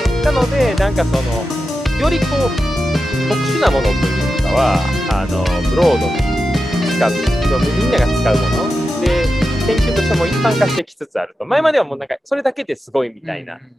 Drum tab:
HH |xxxxxxxxxx|xxxxxxxxxx|xxxxxxxxxx|xxxxxxxxxx|
SD |--oo--o---|-oo---o--o|--o--oo-o-|-oooo-o---|
BD |oo--o-----|oo--o-----|oo--o---o-|oo--o-----|

HH |xxxxxxxxxx|xxxxxxxxxx|
SD |--o---oo--|-oo---o---|
BD |oo--o-----|oo--o-----|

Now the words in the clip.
なので、なんかその、よりこう、特殊なものというよりかは、うんうんあのブロードにうん使っ、まあみんなが使うもの。で、研究としても一般化してきつつあると、前まではもうなんかそれだけですごいみたいな、